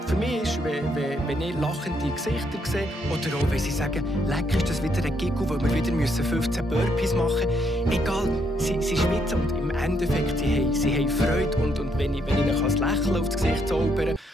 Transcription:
Already playing: F3 A#3 F4 D#5
0.08 D#2 D#3 A#3 F5, taiko
0.44 D#2 D#3 G3
0.82 D#2 D#3 F3 A#3
1.19 D2 D3 A3 D4 F4 D5 A5, taiko, reverse cymbal
1.56 D2 D3 A3
1.91 D2 D3 F3 D4
2.29 D2 D3 D4 F4, taiko mid
2.66 D2 D3 F3 A3, taiko low-mid
3.04 D2 D3 F3 A3, taiko low
3.40 G1 G2 F3 G3 A#3 D4 G4 A#4 D5, taiko, impact
3.78 G1 G2 F3 F4 A#4 D5
4.14 G1 G2 F3 G3 D4 A#4 D5
4.51 G1 G2 F3 G3 C4 A#4 D5, taiko
4.89 G1 G2 F3 F4 A#4 D5
5.25 G2
5.62 A#1 A#2 F3 A#3 F4 A#4 D5, taiko
6.00 A#1 A#2 F3 A#4 D5
6.37 A#1 A#2 F3 A#3 F4 A#4 D5
6.74 A#1 A#2 F3 A#3 A#4 D5, taiko
7.12 A#1 A#2 F3 A#4 D5
7.49 A#2
7.85 D#1 D#2 D#3 F3 A#3 G4 A#4 D#5, taiko
8.22 D#2 F3 D#4 A#4 D#5
8.59 D#2 D#3 F3 A#3 A#4 D#5
8.97 D#2 D#3 F3 F4 A#4 D#5, taiko
9.34 D#2 F3 D#4 A#4 D#5
9.72 D#2
10.09 D1 D2 D3 A3 D4 F4 D5 F5, taiko
10.46 D2 A3 D4 D5 F5
10.82 D2 D3 A3 D5 F5
11.20 D2 D3 A3 A4 D5 F5, taiko mid
11.57 D2 A3 D4 D5 F5, taiko low-mid
11.94 D2, taiko low
12.30 G1 G2 G3 A#3 D4 D5 F5, taiko
12.68 G1 G2 A#3 F4 D5 F5
13.05 G1 G2 G3 A#3 D4 F4 D5 F5
13.39 G1 G2 G3 A#3 G4 D5 F5, taiko
13.79 G1 G2 A#3 F4 D5 F5

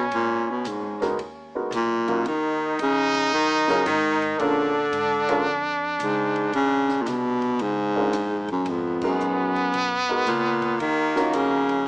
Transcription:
Already playing: C#4
0.11 G#1 A#2, ride
0.46 B2, muted upright bass stroke
0.64 A#1 G#2, hi-hat pedal, ride
0.82 G#1
1.00 F#1 G#3 B3 D#4 F#4 A#4, snare, ride
1.17 D#2, ride
1.55 G#3 B3 D#4 F#4 A#4
1.71 B1 A#2, hi-hat pedal, ride
2.08 F#3 C#4 D#4 F4 A#4, ride
2.24 D#2 D#3 D#4, ride
2.79 F2 C#3, hi-hat pedal, ride
3.15 kick, ride
3.32 F#2 D#3
3.68 C#3 F#3 C#4 D#4 F4 A#4, snare
3.86 G#2 D#3, hi-hat pedal, ride
4.22 ride
4.39 A#2 D3 G#3 C#4 D4 F4 A#4, ride
4.92 G#2, hi-hat pedal, ride
5.28 G#3 C#4 D4 F4 A#4, ride
5.46 F2
5.99 C#2 G#2, hi-hat pedal, ride
6.36 ride
6.52 A#1 C#3, ride
6.89 snare
7.02 C2 A#2
7.06 B2, snare, hi-hat pedal, ride
7.42 kick, ride
7.59 C#2 G#2, ride
7.96 G#3 C#4 D4 F4 A#4
8.12 A#1, hi-hat pedal, ride
8.48 F#2, kick, ride
8.65 G#1 B3, ride
8.70 F2
9.01 F#2 G#3 B3 D#4 F#4 A#4, kick, crash
9.19 A#1, hi-hat pedal
9.55 kick, ride
9.72 B1, ride
10.09 G#3 B3 D#4 F#4 A#4
10.25 C#2 A#2, hi-hat pedal, ride
10.62 kick, ride
10.79 D#2 D#3 A#3, ride
11.16 C#4 D#4 F4 F#4 A#4, snare
11.32 F2 C#3, hi-hat pedal, ride
11.69 ride

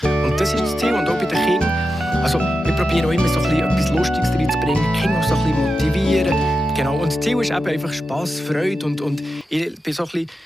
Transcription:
0.03 D2 D3 A3 D4 F#4 D5
0.31 E5
0.55 D3 A3 D4 F#4
0.81 A3 D4 F#4 F#5
1.07 D3 A3 D4 F#4
1.34 A3 D4 F#4 A5
1.61 E2 B2 E3 G3 B3 G4 G5
2.01 F#5
2.12 D2 E3 G3 B3 G4
2.39 E3 G3 B3 G4 E5
2.65 C#2 E3 G3 B3 G4 E5
2.91 E3 G3 B3 G4
3.18 B1 B2 F#3 B3 D4 F#4 D5
3.45 E5
3.70 C#2 F#3 B3 D4 F#4
3.96 B3 D4 F#4 F#5
4.22 B1 F#3 B3 D4 F#4
4.48 B3 D4 F#4 A5
4.69 A#5
4.75 A1 A2 E3 A3 C#4 E4 B5
5.02 A5
5.27 B1 E3 A3 C#4 E4
5.53 A3 C#4 E4
5.72 G5
5.78 C#2 E3 A3 C#4 E4
6.04 A3 C#4 E4
6.28 D3
6.32 D2 A3 A5
6.37 D4 F#4

